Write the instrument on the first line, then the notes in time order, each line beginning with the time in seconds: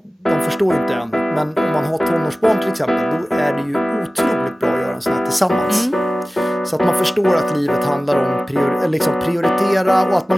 grand piano
0.25 G3 B3 E4
0.70 G3 B3 E4
1.13 G3 B3 E4
1.57 G3 B3 E4
2.00 G3 B3 E4
2.43 G3 B3 E4
2.88 G3 B3 E4
3.31 G3 B3 E4
3.74 G3 B3 E4
4.18 G3 B3 E4
4.62 G3 B3 E4
5.06 G3 B3 E4
5.50 F#3 B3 D4
5.93 F#3 B3 D4
6.36 F#3 B3 D4
6.80 F#3 B3 D4
7.24 F#3 B3 D4
7.68 F#3 B3 D4
8.12 F#3 B3 D4
8.55 F#3 B3 D4
9.00 F#3 B3 D4
9.43 F#3 B3 D4
9.87 F#3 B3 D4
10.30 F#3 B3 D4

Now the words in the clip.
De förstår ju inte än. Men om man har tonårsbarn till exempel, då är det ju otroligt bra att göra en sån här tillsammans. Mm. Så att man förstår att livet handlar om prior, eller liksom prioritera och att man